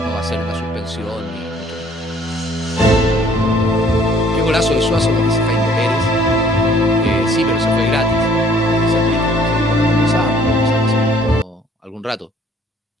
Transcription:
Already playing: E2 B3 B4 D5 E5 G#5 B5, cymbal swell
0.04 E2
2.78 A1 A2 C4 E4 A4 C5 E5 A5 C6 D6 D#6, taiko, impact
3.33 A3 C6, taiko low
3.61 taiko low
3.87 A2, taiko
4.41 A2
4.94 A2 E4, taiko low
5.47 A2
6.00 A2, taiko low
6.27 taiko
6.53 A3, taiko low
7.05 A1 A2 C4 E4 C5 E5 A5, taiko
7.15 D6
7.59 A3
7.94 C#6
8.11 A2, taiko
8.63 A2
9.15 A2 D4
9.69 A2
10.21 C4
10.47 taiko
10.74 A3
11.27 A1 A2 C4 D4 A4 C5 D5 A5 D6, taiko

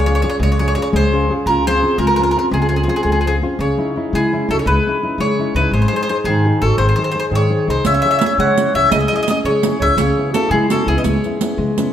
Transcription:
Already playing: C#2 G#3 G#4
0.05 C#4 F4 G#4 C#5
0.15 C#5
0.22 C#4 F4 G#4 C#5
0.30 C#5
0.39 C#2 G#3 G#4 C#5
0.52 C#5
0.59 C#4 F4 G#4 C#5
0.68 C#5
0.75 C#4 F4 G#4 C#5
0.82 C#5
0.92 C#2 G#3 G#4 C5
1.13 C#4 F4 G#4
1.30 C#4 F4 G#4
1.46 C#2 C#3 F4 A#4
1.66 C4 C#4 F4 G#4 C5
1.83 C4 C#4 F4
1.98 C#2 G#3 F4 A#4
2.07 A#4
2.16 C4 C#4 F4 A#4
2.23 A#4
2.31 A#4
2.36 C4 C#4 F4 A#4
2.51 C#2 G#3 F4 G#4
2.62 G#4
2.69 C4 C#4 F4 G#4
2.76 G#4
2.84 C4 C#4 G#4
2.88 F4 G#4
2.96 G#4
3.03 C#2 G#3 G#4
3.12 G#4
3.21 G#4
3.26 C4 C#4 F4 G#4
3.42 C4 C#4 F4
3.59 C#2 C#3 G#4 C#5
3.77 C#4 D#4 E4
3.96 C#4 D#4 E4
4.13 C#3 G#3 E4 G#4
4.32 C#4 D#4 E4
4.49 C#2 C#4 D#4 E4 F#4 A4
4.61 A4
4.66 C#2 G#3 G#4 B4
4.87 C#4 D#4 E4
5.03 C#4 D#4 E4
5.18 C#3 G#3 G#4 C#5
5.38 C#4 D#4 E4
5.54 C#2 C#4 D#4 E4 B4
5.59 G#4
5.71 G#1 G#3 C5
5.76 G#4
5.82 C5
5.88 C5
5.92 D#4 G#4 C5
6.03 C5
6.09 D#4 G#4 C5
6.24 G#2 D#3 D#4 G#4
6.45 D#4 G#4 C5
6.61 G#1 D#4 F#4 G#4 A4 C5
6.78 G#1 D#3 G#4 C5
6.89 C5
6.96 D#4 G#4 C5
7.04 C5
7.12 D#4 G#4 C5
7.19 C5
7.31 G#2 D#3 G#4
7.35 C#5
7.50 D#4 G#4 C5
7.67 C2 D#4 G#4 C5
7.85 C#2 C#3 C#5 E5, riq
7.94 E5
8.02 C#4 E4 G#4 E5
8.11 E5
8.19 C#4 E4 G#4 E5, riq
8.26 E5
8.38 C#3 G#3 C#5 F#5
8.57 C#4 E4 G#4, riq
8.74 C#2 C#4 E4 G#4 C#5 E5
8.91 C#2 G#3 G#4 D#5, riq
9.00 D#5
9.08 C#4 D#5
9.13 E4 G#4 D#5
9.23 D#5
9.28 C#4 E4 G#4 D#5, riq
9.44 C#3 G#3 G#4 C#5
9.63 C#4 E4 G#4, riq
9.80 C#2 C#4 E4 G#4 C#5 E5
9.97 C#2 C#3 G#4 C#5, riq
10.18 B3 C#4 E4
10.32 B3 C#4 E4 F#4 A4, riq
10.50 C#3 G#3 E4 G#4
10.69 B3 C#4 F#4 A4, riq
10.73 E4
10.85 C#2 B3 C#4 E4 G#4
10.97 B4 D#5
11.04 C#2 G#3 G#4 C#5, riq
11.24 B3 C#4 E4, riq
11.41 B3 C#4 E4, riq
11.58 C#3 G#3
11.78 B3 C#4 E4, riq

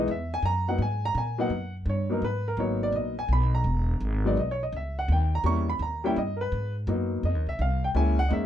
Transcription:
0.08 E2 E5
0.34 G#5
0.42 F#2 A#5
0.68 F#3 A#3 B3 D#4 F#5
0.78 G#2 G#5
1.05 A#5
1.15 A#2 G#5
1.38 F#3 A#3 B3 D#4 F#5
1.50 F#2
1.86 G2 C#5
2.09 F#3 A#3 B3 D#4 A#4
2.22 G#2 B4
2.48 A#4
2.57 G#1 F#3 A#3 B3 D#4 C#5
2.83 D5
2.92 A#1 D#5
3.19 G#5
3.28 B1
3.33 B5
3.55 A#5
3.64 E1
4.00 G#1
4.25 F#3 G#3 B3 D#4 D5
4.37 B1 D#5
4.51 C#5
4.63 D#5
4.72 C#2 E5
4.99 F#5
5.08 D#2 G5
5.35 A#5
5.44 E2 G3 A#3 C#4 E4 C#6
5.70 B5
5.79 D#2 A#5
6.04 G3 A#3 C#4 E4 G5
6.16 G2 D#5
6.37 A#4
6.41 B4
6.52 G#2
6.87 F#2 F#3 A#3 B3 D#4
7.23 F2 D#5
7.35 D#2
7.47 C2 E5
7.59 C2 F5
7.84 G5
7.94 C#2 G#3 A#3 C#4 E4 G#5
8.19 F#5
8.29 E2 G#3 A#3 C#4 D#4 D#5
8.33 E5

